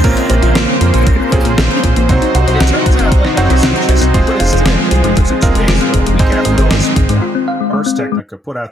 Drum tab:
HH |xxxxx-xxx-xxxxxx|xxxxx-xxx-xxxxxx|xxxxx-xxx-xxxxxx|xxxxxxxx--------|
SD |----o-------o---|----o----o--o---|----o-------o---|----o-----------|
BD |o-------o-o---o-|o-----o-o-------|o-------o-o---o-|o-----o---------|